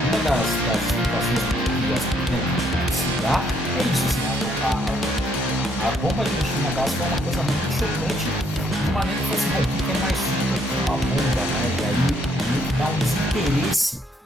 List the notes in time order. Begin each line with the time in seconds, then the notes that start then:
Already playing: D#3 D#4 D#5
0.00 A#3 D#4
0.13 C2 D#3 A#3 D#4, snare, crash
0.28 A#1 A#2 F3 A#3, kick, crash
0.43 A#1 A#2 F3 A#3 F4, crash
0.59 A#1 A#2 F3 A#3
0.74 A#1 A#2 F3 A#3 D4 D5, snare, crash
0.89 A#2 F3 A#3, kick
0.98 F3 F4
1.04 A#1 A#2 F3 A#3, kick, crash
1.21 A#1 A#2 F3 A#3
1.35 A#1 A#2 F3 A#3 F4, snare, crash
1.51 A#2 F3 A#3 C4 C5, kick
1.66 F1 F2 C3 F3, kick, crash
1.82 F1 F2 C3 F3
1.96 F1 F2 C3 F3, snare, crash
2.12 C2 F2 C3 F3, kick
2.27 F1 F2 C3 F3, kick, crash
2.42 F1 F2 C3 F3
2.57 C2 F2 C3 F3, snare
2.73 F2 C3 F3, floor tom
2.88 F1 F2 C3 F3, kick, crash
3.03 crash
3.19 C2 F2 C3 F3, snare, crash
3.34 F1 F2 C3 F3, kick, crash
3.49 F1 F2 C3 F3, kick, crash
3.65 F2 C3 F3, crash
3.80 F1 F2 C3 F3, snare, crash
3.95 F2 C3 F3, snare
4.11 C#2 C#3 G#3 C#4, kick, crash
4.26 C#2 C#3 G#3, crash
4.41 C#3 G#3, snare, crash
4.56 C#2 C#3 G#3 C#4, crash
4.72 C#2 C#3 G#3, kick, crash
4.87 C#2 C#3 G#3, kick, crash
5.02 C#2 C#3 G#3 C#4, snare, crash
5.17 C2 C3 G3 C4, kick, crash
5.33 C2 C3 G3 C4, crash
5.49 C2 C3 G3, crash
5.64 C2 C3 G3, snare, crash
5.79 C2 C3 G3 C4, crash
5.95 C2 C3 G3, kick, crash
6.10 C2 C3 G3, kick, crash
6.25 C2 C3 G3 C4, snare, crash
6.41 F1 F2 C3 F3, kick, crash
6.56 F1 F2 C3 F3, crash
6.72 F1 F2 C3, crash
6.87 F2 C3, snare, crash
7.02 F1 F2 C3 F3, crash
7.18 F1 F2 C3, kick, crash
7.33 F1 F2 C3, kick, crash
7.48 F1 F2 C3 F3, snare, crash
7.64 F1 F2 C3, crash
7.79 G#1 G#2 D#3 G#3, kick, crash
7.95 G#1 G#2 D#3, crash
8.10 G#1 G#2 D#3, snare, crash
8.25 G#1 G#2 D#3 G#3, crash
8.41 G#1 G#2 D#3, kick, crash
8.56 G#1 G#2 D#3, kick, crash
8.71 G#1 G#2 D#3 G#3, snare
8.87 G#1 G#2 D#3, floor tom
9.02 C#2 C#3 G#3 C#4, kick, crash
9.17 C#2 C#3 G#3, crash
9.33 C#3 G#3, snare, crash
9.49 C#2 C#3 G#3 C#4, crash
9.64 C#2 C#3 G#3, kick, crash
9.79 C#2 C#3 G#3, kick, crash
9.94 C#2 C#3 G#3 C#4, snare, crash
10.09 C2 C3 G3 C4, kick, crash
10.24 C2 C3 G3 C4, crash
10.40 C2 C3 G3, crash
10.56 C2 C3 G3 C4, snare, crash
10.71 C2 C3 G3 C4, crash
10.87 C2 C3 G3, kick, crash
11.02 C2 C3 G3, kick, crash
11.17 C2 C3 G3 C4, snare, crash
11.33 F1 F2 C3 F3, kick, crash
11.49 F1 F2 C3 F3, crash
11.63 F1 F2 C3, crash
11.78 F2 C3 F3, snare, crash
11.94 F1 F2 C3 F3, crash
12.09 F1 F2 C3, kick, crash
12.24 F1 F2 C3, kick, crash
12.39 F1 F2 C3 F3, snare, crash
12.55 F1 F2 C3, crash
12.70 G#1 G#2 D#3 G#3, kick, crash
12.86 G#1 G#2 D#3, crash
13.01 G#1 G#2 D#3, snare, crash
13.15 G#1 G#2 D#3 G#3, crash
13.31 F1 F2 C3 F3, kick, crash
13.47 F1 F2 C3, kick, crash
13.61 F1 F2 C3 F3, snare